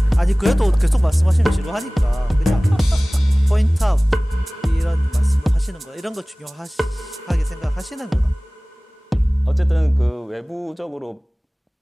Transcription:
Already playing: sub bass G#1
0.12 kick, shaker
0.31 shaker
0.46 sub bass G#1, low conga, shaker
0.64 shaker
0.80 shaker
0.96 sub bass C#2, shaker
1.12 sub bass D#2, shaker
1.31 shaker
1.45 kick, cross-stick, low conga, shaker
1.64 shaker
1.80 shaker
1.97 sub bass D#1, kick, shaker
2.13 shaker
2.30 sub bass F#1, kick, high tom, shaker
2.46 sub bass G#1, mid tom, low conga, shaker
2.64 sub bass G#2, mid tom, shaker
2.79 sub bass C#2, kick, crash, shaker
2.98 shaker
3.12 sub bass C#2, shaker
3.31 shaker
3.47 shaker
3.64 sub bass E2
3.79 sub bass G#1, shaker
3.98 shaker
4.13 kick, cross-stick, shaker
4.30 sub bass B1, shaker
4.47 shaker
4.64 sub bass C#2, kick, shaker
4.80 shaker
5.13 sub bass C#2, shaker
5.32 shaker
5.46 kick, shaker
5.65 shaker
5.81 shaker
5.98 shaker
6.14 shaker
6.47 shaker
6.65 shaker
6.79 kick, cross-stick, shaker
6.98 shaker
7.13 shaker
7.30 kick, shaker
7.46 shaker
7.64 kick
7.80 shaker
7.98 shaker
8.12 sub bass C#2, kick
9.12 sub bass C#2, kick

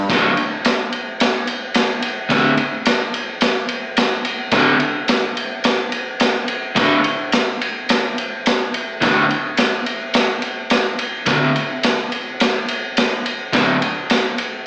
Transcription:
0.09 overdriven electric guitar D2 A2 D3, kick, snare, ride
0.37 ride
0.65 snare, ride
0.92 ride
1.20 snare, ride
1.47 ride
1.74 snare, ride
2.02 ride
2.29 overdriven electric guitar D2 A2 D3, kick, snare, ride
2.57 ride
2.85 snare, ride
3.14 ride
3.41 snare, ride
3.69 ride
3.97 snare, ride
4.25 ride
4.51 overdriven electric guitar D2 A2 D3, kick, snare, ride
4.80 ride
5.08 snare, ride
5.37 ride
5.64 snare, ride
5.92 ride
6.20 snare, ride
6.48 ride
6.75 overdriven electric guitar D2 A2 D3, kick, snare, ride
7.04 ride
7.32 snare, ride
7.61 ride
7.89 snare, ride
8.18 ride
8.46 snare, ride
8.74 ride
9.01 overdriven electric guitar D2 A2 D3, kick, snare, ride
9.30 ride
9.57 snare, ride
9.86 ride
10.14 snare, ride
10.42 ride
10.70 snare, ride
10.99 ride
11.26 overdriven electric guitar D2 A2 D3, kick, snare, ride
11.56 ride
11.83 snare, ride
12.12 ride
12.40 snare, ride
12.68 ride
12.97 snare, ride
13.26 ride
13.53 overdriven electric guitar D2 A2 D3, kick, snare, ride
13.82 ride
14.10 snare, ride
14.38 ride

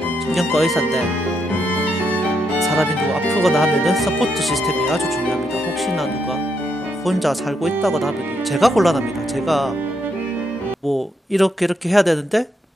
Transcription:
0.02 grand piano E2, cello G4, violin C6
0.26 grand piano A#3 C4 G4, violin A#5
0.50 grand piano A#3 C4 G4, cello A#4, violin C6
0.76 grand piano A#3 C4 G4
0.88 violin C6
1.01 grand piano F2, cello G#4, violin G#5
1.25 grand piano G#3 C4 F4, cello F4
1.50 grand piano F#2, cello A4, violin C6
1.75 grand piano A3 D4 A4
1.87 violin A#5
1.99 grand piano A3 D4 A4, cello F#4, violin A5
2.24 grand piano A3 D4 A4, violin G5
2.49 grand piano A3 D4 A4, cello A4, violin F#5
2.73 grand piano A3 D4 A4
2.86 violin A5
2.96 grand piano G2, cello A#4, violin G5
3.22 grand piano A#3 D4 G4, violin F5
3.48 grand piano A#3 D4 G4, violin G5
3.74 grand piano A#3 D4 G4
3.86 violin G5
3.98 grand piano D#2, cello G4, violin D#5
4.24 grand piano A#3 D#4 G4, cello A4
4.48 grand piano C2, cello G4, violin C6
4.74 grand piano C4 D#4 G4
4.87 violin A#5
4.99 grand piano C4 D#4 G4, cello F4, violin A5
5.25 grand piano C4 D#4 G4, violin G5
5.50 grand piano C4 D#4 G4, cello D#4, violin A#5
5.63 violin A5
5.76 grand piano C4 D#4 G4, violin G5
6.03 grand piano D2, cello D4, violin G5
6.32 grand piano A3 D4
6.57 grand piano A3 D4, cello D4, violin F#5
6.84 grand piano A3 D4, cello D#4
7.11 grand piano A3 D4, cello D4
7.37 grand piano A3 D4, cello F#4
7.63 grand piano G2, cello G4
7.89 grand piano A#3
8.01 cello F4
8.12 grand piano D4, cello D#4, violin A#4
8.37 cello D4, grand piano D5
8.62 grand piano A1, cello C4, violin A4
8.89 grand piano D4 F#4
9.01 cello D#4
9.13 grand piano A#1, cello D4, violin G4
9.37 grand piano G3, cello C4
9.63 cello D4, grand piano G4, violin A#4
9.88 grand piano D5
10.01 cello D4
10.12 cello A#3, grand piano G4, violin D5
10.36 grand piano D4, violin C5
10.61 grand piano B1, cello G4, violin B4

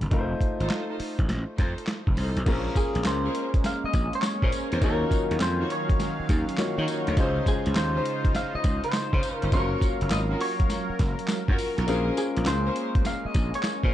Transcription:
0.01 slap bass F#1, closed hi-hat
0.11 slap bass F1, grand piano A3 D#4 F4 A#4, kick, closed hi-hat
0.20 grand piano C5
0.41 kick, closed hi-hat
0.60 slap bass G#1, string section D#4 F4 A4 C5, closed hi-hat
0.70 snare, clap, closed hi-hat
0.89 string section D#4 F4 A4 C5
1.00 muted slap bass stroke, open hi-hat
1.19 slap bass A1, kick, closed hi-hat
1.29 slap bass A1, snare, closed hi-hat
1.58 slap bass F2, string section D#4 F4 A4 C5, kick, snare, closed hi-hat
1.78 closed hi-hat
1.87 snare, clap, closed hi-hat
2.07 slap bass F1, kick
2.17 slap bass C2, string section D#4 F4 A4 C5, open hi-hat
2.36 slap bass B1, closed hi-hat
2.46 slap bass A#1, analog synth pad G#3 A#3 C#4, grand piano A#3 C#4 F4 G#4 A#4, string section C#4 G#4 A#4 C5, kick, closed hi-hat, crash, tambourine
2.76 clean electric guitar G#4, kick, closed hi-hat, tambourine
2.95 slap bass A#1, closed hi-hat
3.04 slap bass C#2, clean electric guitar C5, snare, clap, closed hi-hat, tambourine
3.24 string section C#4 G#4 A#4 C5
3.35 closed hi-hat
3.54 kick, closed hi-hat
3.64 clean electric guitar F5, snare, closed hi-hat, tambourine
3.84 clean electric guitar D#5, muted slap bass stroke
3.93 slap bass A#1, kick, closed hi-hat, tambourine
4.13 clean electric guitar C#5, closed hi-hat
4.22 snare, clap, closed hi-hat, tambourine
4.42 slap bass A#2, string section C#4 G#4 A#4 C5, kick
4.52 closed hi-hat, tambourine
4.71 slap bass E2, string section C#4 G#4 A#4 C5, closed hi-hat
4.82 slap bass D#2, analog synth pad D#3 F#3 F5, grand piano A#3 D#4 F4 F#4 C#5, string section D#4 F4 F#4 C#5, clean electric guitar A#4, kick, closed hi-hat, tambourine
5.11 kick, closed hi-hat, tambourine
5.31 slap bass D#2, closed hi-hat
5.40 slap bass F2, clean electric guitar C5, snare, clap, closed hi-hat, tambourine
5.60 string section D#4 F4 F#4 C#5
5.70 clean electric guitar C#5, closed hi-hat
5.89 kick, closed hi-hat
6.00 snare, closed hi-hat, tambourine
6.20 muted slap bass stroke
6.29 slap bass D#2, kick, closed hi-hat, tambourine
6.49 closed hi-hat
6.57 grand piano A#3 D#4 F4 F#4 C#5, snare, clap, closed hi-hat, tambourine
6.78 slap bass D#3, string section D#4 F4 F#4 C#5
6.88 closed hi-hat, tambourine
7.07 slap bass D2, string section D#4 F4 F#4 C#5, closed hi-hat
7.17 slap bass C#2, analog synth pad C#3 D#4 F4 C5, grand piano G#3 C#4 D#4 F4 C5, string section C#4 D#4 F4 C5, kick, closed hi-hat, tambourine
7.46 clean electric guitar G#4, kick, closed hi-hat, tambourine
7.66 slap bass C#2, closed hi-hat
7.75 slap bass D#2, clean electric guitar C5, snare, clap, closed hi-hat, tambourine
7.95 string section C#4 D#4 F4 C5
8.05 closed hi-hat
8.25 kick, closed hi-hat
8.35 clean electric guitar F5, snare, closed hi-hat, tambourine
8.55 clean electric guitar D#5, muted slap bass stroke
8.64 slap bass C#2, kick, closed hi-hat, tambourine
8.84 clean electric guitar C5, closed hi-hat
8.92 snare, clap, closed hi-hat, tambourine
9.13 slap bass C#3, string section C#4 D#4 F4 C5, kick
9.23 closed hi-hat, tambourine
9.36 clean electric guitar A#4
9.42 slap bass G1, string section C#4 D#4 F4 C5, closed hi-hat
9.52 slap bass F#1, analog synth pad F#3 A#4 F5, grand piano G#3 C#4 F4 F#4 C#5, string section C#4 F4 F#4 A#4, clean electric guitar C#5, kick, closed hi-hat, tambourine
9.59 grand piano A#3
9.81 kick, closed hi-hat, tambourine
10.01 slap bass F#1, closed hi-hat
10.10 slap bass G#1, clean electric guitar D#5, snare, clap, closed hi-hat, tambourine
10.30 string section C#4 F4 F#4 A#4
10.41 clean electric guitar C#5, open hi-hat
10.60 kick, closed hi-hat
10.70 snare, closed hi-hat, tambourine
10.90 muted slap bass stroke
10.99 slap bass F#1, kick, snare, closed hi-hat, tambourine
11.19 closed hi-hat
11.28 snare, clap, closed hi-hat, tambourine
11.48 slap bass F#2, string section C#4 F4 F#4 A#4, kick
11.58 open hi-hat, tambourine
11.77 slap bass B1, string section C#4 F4 F#4 A#4, closed hi-hat
11.87 slap bass A#1, analog synth pad G#3 A#3 C#4, grand piano A#3 C#4 F4 G#4 A#4, string section C#4 G#4 A#4 C5, closed hi-hat, tambourine
12.17 clean electric guitar G#4, closed hi-hat, tambourine
12.37 slap bass A#1, closed hi-hat
12.46 slap bass C#2, clean electric guitar C5, snare, clap, closed hi-hat, tambourine
12.66 string section C#4 G#4 A#4 C5
12.76 closed hi-hat
12.95 kick, closed hi-hat
13.05 clean electric guitar F5, snare, closed hi-hat, tambourine
13.25 clean electric guitar D#5, muted slap bass stroke
13.34 slap bass A#1, kick, closed hi-hat, tambourine
13.54 clean electric guitar C#5, closed hi-hat
13.63 snare, clap, closed hi-hat, tambourine
13.83 slap bass A#2, string section C#4 G#4 A#4 C5, kick

